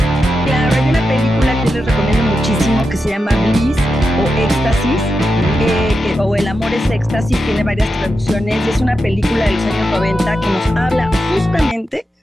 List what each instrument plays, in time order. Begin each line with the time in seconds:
Already playing: tonewheel organ F#4 A4 D5
0.00 picked electric bass D1, overdriven electric guitar D2, closed hi-hat
0.14 snare
0.23 picked electric bass F1, overdriven electric guitar F2, kick, closed hi-hat
0.46 picked electric bass D1, overdriven electric guitar D2, closed hi-hat
0.70 picked electric bass C2, overdriven electric guitar C3, snare, closed hi-hat, tambourine
0.94 picked electric bass A1, overdriven electric guitar A2, kick, closed hi-hat
1.18 closed hi-hat
1.42 picked electric bass C2, overdriven electric guitar C3, kick, closed hi-hat
1.65 picked electric bass D1, overdriven electric guitar D2, snare, closed hi-hat, tambourine
1.89 picked electric bass D1, overdriven electric guitar D2, kick, closed hi-hat
2.12 picked electric bass D1, overdriven electric guitar D2, tonewheel organ D4 F#4 A4 D5, kick, closed hi-hat
2.37 closed hi-hat
2.60 picked electric bass C2, overdriven electric guitar C3, snare, closed hi-hat, tambourine
2.83 picked electric bass D1, overdriven electric guitar D2, snare, closed hi-hat
3.07 closed hi-hat
3.30 picked electric bass A1, overdriven electric guitar A2, kick, closed hi-hat
3.53 picked electric bass D1, overdriven electric guitar D2, snare, closed hi-hat, tambourine
3.78 picked electric bass D1, overdriven electric guitar D2, kick, closed hi-hat
3.92 snare
4.02 picked electric bass F1, overdriven electric guitar F2, kick, closed hi-hat
4.25 picked electric bass D1, overdriven electric guitar D2, closed hi-hat
4.49 picked electric bass C2, overdriven electric guitar C3, snare, closed hi-hat, tambourine
4.72 picked electric bass G1, overdriven electric guitar G2, kick, snare, closed hi-hat
4.98 snare
5.20 picked electric bass A1, overdriven electric guitar A2, snare
5.42 picked electric bass D1, overdriven electric guitar D2, mid tom
5.54 mid tom
5.67 picked electric bass F1, overdriven electric guitar F2, snare
5.79 floor tom
5.89 picked electric bass D1, overdriven electric guitar D2 A2 D3, kick, closed hi-hat
6.14 overdriven electric guitar D2 A2, closed hi-hat
6.38 overdriven electric guitar D2 A2, snare, closed hi-hat, tambourine
6.62 overdriven electric guitar D2 A2 D3, closed hi-hat
6.85 picked electric bass A1, overdriven electric guitar D2 A2, kick, closed hi-hat
7.09 overdriven electric guitar D2 A2, closed hi-hat
7.32 picked electric bass D1, overdriven electric guitar D2 A2 D3, kick, snare, closed hi-hat, tambourine
7.56 overdriven electric guitar D2 A2, closed hi-hat
7.79 picked electric bass F#1, overdriven electric guitar D2 A2 D3, kick, closed hi-hat
8.04 overdriven electric guitar D2 A2, closed hi-hat
8.27 overdriven electric guitar D2 A2, snare, closed hi-hat, tambourine
8.51 overdriven electric guitar D2 A2 D3, picked electric bass D2, closed hi-hat
8.75 picked electric bass D1, overdriven electric guitar D2 A2, kick, closed hi-hat
8.98 overdriven electric guitar D2 A2, closed hi-hat
9.22 picked electric bass D1, overdriven electric guitar D2 A2 D3, kick, snare, closed hi-hat, tambourine
9.46 picked electric bass A1, overdriven electric guitar A2 E3 A3, kick, closed hi-hat
9.70 picked electric bass A1, overdriven electric guitar A2 E3 A3, lead electric guitar F#4, closed hi-hat
9.82 lead electric guitar A4
9.92 overdriven electric guitar A2, lead electric guitar B4, closed hi-hat
9.96 overdriven electric guitar E3
10.19 overdriven electric guitar A2 E3, snare, closed hi-hat, tambourine
10.42 overdriven electric guitar A2 E3 A3, closed hi-hat
10.58 lead electric guitar A4
10.65 picked electric bass E1, overdriven electric guitar A2 E3, kick, closed hi-hat
10.90 overdriven electric guitar A2 E3, lead electric guitar A4, closed hi-hat
11.12 picked electric bass A1, overdriven electric guitar A2 E3 A3, lead electric guitar A4, kick, snare, closed hi-hat, tambourine
11.36 overdriven electric guitar A2 E3, lead electric guitar F#4, closed hi-hat
11.59 picked electric bass C#2, overdriven electric guitar A2 E3 A3, lead electric guitar A4, kick, closed hi-hat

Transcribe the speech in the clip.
Claro, hay una película que yo les recomiendo muchísimo que se llama Bliss o Éxtasis, eh, que, o El amor es éxtasis, tiene varias traducciones y es una película de los años 90 que nos habla justamente